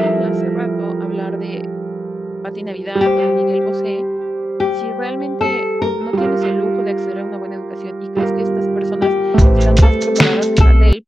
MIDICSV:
0, 0, Header, 1, 6, 480
1, 0, Start_track
1, 0, Tempo, 800000
1, 1791, Time_signature, 4, 2, 24, 8
1, 6557, End_track
2, 0, Start_track
2, 0, Title_t, "Nylon-string guitar"
2, 0, Program_c, 0, 24
2, 0, Note_on_c, 0, 64, 76
2, 1533, Note_off_c, 0, 64, 0
2, 1805, Note_on_c, 0, 67, 103
2, 2494, Note_off_c, 0, 67, 0
2, 2760, Note_on_c, 0, 67, 80
2, 3242, Note_off_c, 0, 67, 0
2, 3244, Note_on_c, 0, 69, 91
2, 3484, Note_off_c, 0, 69, 0
2, 3490, Note_on_c, 0, 70, 88
2, 5136, Note_off_c, 0, 70, 0
2, 5412, Note_on_c, 0, 67, 91
2, 5892, Note_off_c, 0, 67, 0
2, 5895, Note_on_c, 0, 69, 95
2, 6355, Note_off_c, 0, 69, 0
2, 6363, Note_on_c, 0, 69, 90
2, 6557, Note_off_c, 0, 69, 0
2, 6557, End_track
3, 0, Start_track
3, 0, Title_t, "Felt piano"
3, 0, Program_c, 1, 0
3, 0, Control_c, 1, 64, 127
3, 0, Note_on_c, 1, 53, 57
3, 0, Note_on_c, 1, 55, 67
3, 0, Note_on_c, 1, 69, 58
3, 0, Note_on_c, 1, 70, 68
3, 1751, Note_off_c, 1, 55, 0
3, 1761, Note_off_c, 1, 53, 0
3, 1772, Note_on_c, 1, 55, 64
3, 1773, Note_off_c, 1, 69, 0
3, 1784, Note_off_c, 1, 70, 0
3, 1794, Note_on_c, 1, 67, 56
3, 1799, Control_c, 1, 64, 0
3, 1836, Note_on_c, 1, 72, 65
3, 1891, Control_c, 1, 64, 127
3, 3671, Note_off_c, 1, 55, 0
3, 3680, Note_on_c, 1, 55, 59
3, 3688, Note_off_c, 1, 67, 0
3, 3705, Note_on_c, 1, 65, 56
3, 3709, Note_off_c, 1, 72, 0
3, 3719, Control_c, 1, 64, 0
3, 3726, Note_on_c, 1, 67, 55
3, 3749, Note_on_c, 1, 70, 64
3, 3838, Control_c, 1, 64, 127
3, 4871, Note_off_c, 1, 55, 0
3, 4884, Note_off_c, 1, 65, 0
3, 4894, Note_off_c, 1, 67, 0
3, 4899, Note_on_c, 1, 55, 58
3, 4906, Note_off_c, 1, 70, 0
3, 4909, Note_on_c, 1, 65, 50
3, 4922, Note_on_c, 1, 67, 51
3, 4934, Note_on_c, 1, 70, 61
3, 5604, Note_on_c, 1, 57, 65
3, 5617, Note_off_c, 1, 67, 0
3, 5625, Note_off_c, 1, 55, 0
3, 5626, Note_on_c, 1, 67, 51
3, 5630, Note_off_c, 1, 65, 0
3, 5640, Control_c, 1, 64, 0
3, 5642, Note_off_c, 1, 70, 0
3, 5648, Note_on_c, 1, 71, 58
3, 5670, Note_on_c, 1, 72, 66
3, 5727, Control_c, 1, 64, 127
3, 6557, Note_off_c, 1, 57, 0
3, 6557, Note_off_c, 1, 67, 0
3, 6557, Note_off_c, 1, 71, 0
3, 6557, Note_off_c, 1, 72, 0
3, 6557, End_track
4, 0, Start_track
4, 0, Title_t, "Analog synth pad"
4, 0, Program_c, 2, 89
4, 5628, Note_on_c, 2, 55, 75
4, 5631, Note_on_c, 2, 60, 80
4, 5631, Note_on_c, 2, 67, 88
4, 5632, Note_on_c, 2, 57, 76
4, 6557, Note_off_c, 2, 55, 0
4, 6557, Note_off_c, 2, 57, 0
4, 6557, Note_off_c, 2, 60, 0
4, 6557, Note_off_c, 2, 67, 0
4, 6557, End_track
5, 0, Start_track
5, 0, Title_t, "Upright bass"
5, 0, Program_c, 3, 32
5, 5631, Note_on_c, 3, 33, 95
5, 5855, Note_off_c, 3, 33, 0
5, 6351, Note_on_c, 3, 35, 90
5, 6557, Note_off_c, 3, 35, 0
5, 6557, End_track
6, 0, Start_track
6, 0, Title_t, "Drums"
6, 5629, Note_on_c, 9, 36, 98
6, 5631, Note_on_c, 9, 82, 51
6, 5689, Note_off_c, 9, 36, 0
6, 5691, Note_off_c, 9, 82, 0
6, 5763, Note_on_c, 9, 82, 48
6, 5823, Note_off_c, 9, 82, 0
6, 5860, Note_on_c, 9, 42, 64
6, 5860, Note_on_c, 9, 82, 46
6, 5872, Note_on_c, 9, 36, 81
6, 5920, Note_off_c, 9, 42, 0
6, 5920, Note_off_c, 9, 82, 0
6, 5932, Note_off_c, 9, 36, 0
6, 6007, Note_on_c, 9, 82, 47
6, 6067, Note_off_c, 9, 82, 0
6, 6093, Note_on_c, 9, 82, 59
6, 6120, Note_on_c, 9, 38, 110
6, 6153, Note_off_c, 9, 82, 0
6, 6180, Note_off_c, 9, 38, 0
6, 6250, Note_on_c, 9, 82, 47
6, 6310, Note_off_c, 9, 82, 0
6, 6340, Note_on_c, 9, 42, 57
6, 6340, Note_on_c, 9, 82, 41
6, 6349, Note_on_c, 9, 36, 92
6, 6400, Note_off_c, 9, 42, 0
6, 6400, Note_off_c, 9, 82, 0
6, 6409, Note_off_c, 9, 36, 0
6, 6557, End_track
0, 0, End_of_file